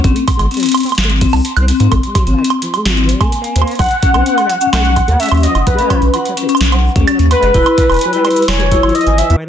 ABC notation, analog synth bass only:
X:1
M:4/4
L:1/16
Q:1/4=128
K:Abm
V:1 name="Analog synth bass" clef=bass
A,,, z2 A,,, z4 A,,,2 z =C,, z C,, z A,, | A,,, z2 A,,, z4 A,,,2 z4 E,, z | =B,,, z2 B,,, z4 B,,,2 z ^D,, z D,, z ^F,,, | =B,,, z2 B,,, z4 B,,,2 z ^D,, z D,, z ^F,,, |
=E,,, z2 E,,, z4 E,,,2 z ^G,,, z G,,, z =E,, |]